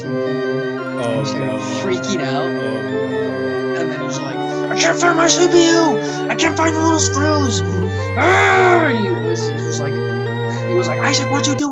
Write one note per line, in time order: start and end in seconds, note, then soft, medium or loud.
0.03 4.27 C3 medium
0.03 0.79 G6 loud
0.07 0.80 G4 medium
0.07 0.28 C5 medium
0.26 0.45 D#5 medium
0.44 0.63 C5 medium
0.62 0.79 D#5 medium
0.77 1.17 F4 medium
0.77 1.00 C5 medium
0.77 1.13 F6 medium
0.99 1.19 D#5 medium
1.13 1.87 D#4 medium
1.13 1.86 D#6 loud
1.17 1.36 C5 medium
1.35 1.51 D#5 medium
1.51 1.70 C5 medium
1.69 1.89 D#5 medium
1.85 2.23 F4 medium
1.85 2.07 C5 medium
1.85 2.21 F6 loud
2.06 2.21 D#5 medium
2.19 2.93 G4 medium
2.19 2.42 C5 medium
2.19 2.90 G6 loud
2.41 2.59 D#5 medium
2.57 2.78 C5 medium
2.76 2.92 D#5 medium
2.88 3.28 A4 medium
2.88 3.24 A6 loud
2.94 3.12 C5 medium
3.10 3.31 D#5 medium
3.24 3.96 G4 loud
3.24 3.98 G6 loud
3.29 3.49 C5 medium
3.48 3.63 D#5 medium
3.65 3.83 C5 medium
3.81 4.03 D#5 medium
3.96 4.16 F4 medium
3.96 4.15 F6 medium
4.01 4.20 C5 medium
4.14 4.34 D#4 medium
4.14 4.33 D#6 medium
4.18 4.33 D#5 medium
4.31 6.43 D3 medium
4.31 5.03 F#4 medium
4.31 4.53 F#5 medium
4.31 5.04 F#6 loud
4.52 4.68 D5 medium
4.66 4.88 F#5 medium
4.87 5.02 D5 medium
5.03 5.20 G4 medium
5.03 5.22 F#5 medium
5.03 5.23 G6 loud
5.20 5.40 A#4 medium
5.20 5.39 D5 medium
5.20 5.38 A#6 loud
5.37 6.10 A4 medium
5.37 5.58 F#5 medium
5.37 6.08 A6 loud
5.56 5.73 D5 medium
5.75 5.93 F#5 medium
5.91 6.10 D5 medium
6.06 6.45 F#4 medium
6.06 6.28 F#5 medium
6.06 6.41 F#6 loud
6.26 6.43 D5 medium
6.41 8.51 G2 medium
6.41 6.63 G4 medium
6.41 7.83 G4 medium
6.41 7.78 G6 loud
6.62 6.81 A#4 medium
6.80 7.00 G4 medium
6.98 7.13 A#4 medium
7.14 7.34 G4 medium
7.32 7.51 A#4 medium
7.50 7.69 G4 medium
7.67 7.83 A#4 medium
7.81 8.03 G4 medium
7.81 7.99 A4 medium
7.81 8.02 A6 loud
7.98 8.19 A#4 medium
7.98 8.18 C5 medium
7.98 8.17 C7 loud
8.16 8.37 G4 medium
8.16 9.22 A#4 medium
8.16 9.25 A#6 loud
8.36 8.50 A#4 medium
8.50 11.60 A#2 medium
8.50 8.68 A#4 medium
8.67 8.89 G4 medium
8.88 9.07 A#4 medium
9.06 9.23 G4 medium
9.23 9.57 A4 medium
9.23 9.42 A#4 medium
9.23 9.60 A6 loud
9.41 9.59 G4 medium
9.57 10.27 G4 medium
9.57 9.75 A#4 medium
9.57 10.27 G6 loud
9.74 9.91 G4 medium
9.91 10.10 A#4 medium
10.09 10.27 G4 medium
10.25 10.44 A#4 medium
10.25 10.59 A#4 medium
10.25 10.61 A#6 loud
10.43 10.60 G4 medium
10.60 10.79 A#4 medium
10.60 11.60 C5 loud
10.60 11.60 C7 loud
10.77 10.96 G4 medium
10.95 11.15 A#4 medium
11.13 11.30 G4 medium
11.31 11.51 A#4 medium
11.50 11.60 G4 medium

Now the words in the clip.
CPU Oh and no. freaking out. Oh no. And then he's like, I can't find my CPU. I can't find the little screws. And he, it was, he was like, he was like, Isaac, what'd you do